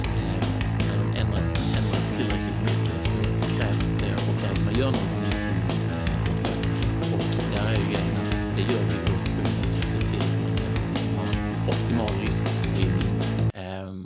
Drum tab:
CC |----------------|x---------------|----------------|----------------|
HH |o---o-----------|--o-o-o-o-o-o-o-|o-o-o-o-o-o-o-o-|o-o-o-o-o-o-o-o-|
SD |----o---o-------|----o--o----o---|----o--o----o-o-|----o--o----o---|
T1 |----------------|----------------|----------------|----------------|
T2 |------------o---|----------------|----------------|----------------|
FT |--------------o-|----------------|----------------|----------------|
BD |o-----o-o-------|o-o-----o-------|o-o---o-o-o-----|o-o-----o-------|

CC |----------------|x---------------|----------------|----------------|
HH |o-o-o-o---------|--o-o-o-o-o-o-o-|o-o-o-o-o-o-o-o-|o-o-o-o-o-o-o-o-|
SD |----o--o--o-o-o-|----o--o----o-o-|----o--o----o---|----o--o----o---|
T1 |--------o-------|----------------|----------------|----------------|
T2 |----------------|----------------|----------------|----------------|
FT |----------------|----------------|----------------|----------------|
BD |o-o---o-o-------|o-o-----o-------|o-o---o-o-o-----|o-o-----o-------|

CC |----------------|
HH |o-o-o-o-o-o-----|
SD |----o--o----o---|
T1 |----------------|
T2 |----------------|
FT |--------------o-|
BD |o-o---o-o-o-----|